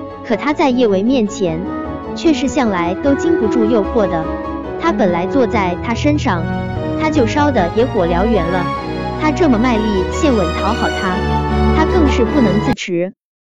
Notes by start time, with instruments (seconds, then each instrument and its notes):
Already playing: french horn section C#4, cello section C#4, violin section G#4, flute C#6
0.09 double bass section F#1, viola section A4, violin section C#5 F#5
0.27 double bass section A1, bassoon F#3, cello section A3, french horn section A3, violin section F#4 C#5 F#5, viola section F#4 A4, clarinet A4, oboe C#5, flute A5
0.47 double bass section A1, viola section F#4 A4, violin section C#5 F#5
0.66 double bass section A1, cello section F#3, french horn section F#3, viola section F#4 A4, violin section A4 C#5 F#5, flute F#5
0.85 double bass section A1, cello section G#3, french horn section G#3, viola section F#4 A4, violin section C#5 F#5, flute G#5
1.05 double bass section A1, cello section A3, french horn section A3, viola section F#4 A4, violin section C#5 F#5, flute A5
1.25 double bass section A1, french horn section C#4, cello section C#4, viola section F#4 A4, violin section C#5 F#5, flute C#6
1.45 double bass section D#2, bassoon F#3, french horn section B3, cello section B3, viola section F#4 A4, violin section G#4 B4 F#5, clarinet A4, oboe B4, flute B5
1.64 double bass section D#2, french horn section D#4, cello section D#4, viola section F#4 A4, violin section B4 F#5, flute D#6
1.84 double bass section D#2, french horn section C#4, cello section C#4, violin section F#4 B4 F#5, viola section F#4 A4, flute C#6
2.02 double bass section D#2, cello section A3, french horn section A3, viola section F#4 A4, violin section B4 F#5, flute A5
2.23 double bass section D#2, french horn section B3, cello section B3, viola section F#4 A4, violin section B4 F#5, flute B5
2.43 double bass section D#2, viola section F#4 A4, violin section B4 F#5
2.63 double bass section E2, bassoon E3, cello section E4, viola section E4 G#4, french horn section E4, violin section G#4 B4 G#5, clarinet G#4, flute E6
2.83 double bass section E2, viola section E4 G#4, violin section B4 G#5
3.01 double bass section E2, viola section E4 G#4, cello section F#4, french horn section F#4, violin section B4 G#5, flute F#6
3.23 double bass section E2, viola section E4 G#4, violin section B4 G#5
3.42 double bass section E2, cello section E4, viola section E4 G#4, french horn section E4, violin section G#4 B4 G#5, flute E6
3.61 double bass section E2, viola section E4 G#4, violin section B4 G#5
3.82 double bass section C#2, french horn section C#4, cello section C#4, violin section E4 C#5 G#5, viola section E4 G#4, oboe C#5, flute C#6
4.02 double bass section C#2, viola section E4 G#4, violin section C#5 G#5
4.22 double bass section C#2, cello section D#4, french horn section D#4, viola section E4 G#4, violin section C#5 G#5, flute D#6
4.43 double bass section C#2, cello section C#4, french horn section C#4, viola section E4 G#4, violin section C#5 G#5, flute C#6
4.63 double bass section B1, bassoon D#3, cello section F#3, french horn section F#3, violin section F#4 D#5 A5, viola section F#4 B4, clarinet A4, oboe B4, flute F#5
4.85 double bass section B1, cello section G#3, french horn section G#3, viola section F#4 B4, violin section D#5 A5, flute G#5
5.05 timpani E2, double bass section E2, bassoon E3, cello section F#3, violin section G#4 E5 G#5, viola section G#4 B4, clarinet G#4, flute F#5
5.09 french horn section F#3
5.15 timpani E2
5.24 timpani E2, violin section E5
5.28 double bass section E2, timpani E2, viola section G#4 B4, violin section G#5
5.39 timpani E2
5.48 timpani E2, double bass section E2, cello section E3, viola section G#4 B4, violin section E5 G#5, flute E5
5.52 timpani E2, french horn section E3
5.64 timpani E2
5.71 double bass section E2, timpani E2, viola section G#4 B4, violin section E5 G#5
5.80 timpani E2
5.89 timpani E2, viola section B4
5.93 double bass section E2, timpani E2, viola section G#4, violin section E5 G#5
6.03 timpani E2
6.12 timpani E2, double bass section E2, viola section G#4 B4, violin section E5 G#5
6.19 timpani E2
6.28 timpani E2
6.34 double bass section F#1, cello section F#2, viola section F#3, bassoon F#3, french horn section F#3, violin section F#4 F#5, clarinet F#4, oboe F#5, flute F#5
6.75 cello section D#2, double bass section D#2, bassoon D#3, viola section D#3, french horn section D#3, violin section D#4 D#5, clarinet D#4, flute D#5, oboe D#5
7.15 double bass section G#1, cello section G#2, french horn section G#3, viola section G#3, bassoon G#3, violin section G#4 G#5, clarinet G#4, flute G#5, oboe G#5
7.36 double bass section F#1, cello section F#2, viola section F#3, french horn section F#3, bassoon F#3, violin section F#4 F#5, clarinet F#4, flute F#5, oboe F#5
7.56 double bass section G#1, cello section G#2, viola section G#3, french horn section G#3, bassoon G#3, violin section G#4 G#5, clarinet G#4, flute G#5, oboe G#5
7.76 double bass section A#1, cello section A#2, french horn section A#3, viola section A#3, bassoon A#3, violin section A#4 A#5, clarinet A#4, flute A#5, oboe A#5
7.96 double bass section B1, cello section B2, french horn section B3, bassoon B3, viola section B3, clarinet B4, violin section B4 B5, flute B5, oboe B5
8.37 double bass section C#2, cello section C#3, french horn section C#4, viola section C#4, bassoon C#4, clarinet C#5, violin section C#5 C#6, flute C#6, oboe C#6
8.77 double bass section B1, cello section B2, bassoon D#3, viola section D#3 F#4, french horn section F#3 D#4, clarinet F#4, violin section G#4 G#5, oboe B4, flute G#5
8.97 viola section F#3
9.15 viola section B3, violin section F#4 F#5, flute F#5
9.35 viola section D#4
9.54 viola section B3, violin section B4 B5, flute B5
9.74 viola section F#3, violin section A#4 A#5, flute A#5
9.93 cello section D#2, double bass section D#2, viola section D#3, violin section B4 B5, french horn section B4, flute B5
10.12 viola section F#3, violin section C#5 C#6, flute C#6
10.31 viola section B3, violin section D#5 D#6, flute D#6
10.51 viola section F#3
10.71 viola section D#3, violin section F#5 F#6, flute F#6
10.91 viola section F#3
11.09 cello section D2, double bass section D2, bassoon D3, french horn section F#3 A4, viola section A3 F#4, clarinet F#4, oboe A4, violin section A4 A5, flute A5
11.30 viola section A3 F#4
11.48 cello section D2, double bass section D2, french horn section F#3 A4, viola section A3 F#4, violin section F#4 F#5, flute F#5
11.67 viola section A3 F#4
11.87 cello section D2, double bass section D2, viola section A3 F#4, violin section B4 B5, flute B5
12.06 viola section A3 F#4, violin section A4 A5, flute A5
12.25 cello section D2, double bass section D2, french horn section E3 G#4, viola section G#3 E4, clarinet E4, oboe G#4, violin section B4 B5, flute B5
12.45 viola section G#3 E4
12.64 cello section D2, double bass section D2, french horn section E3 G#4, viola section G#3 E4, violin section G#4 G#5, flute G#5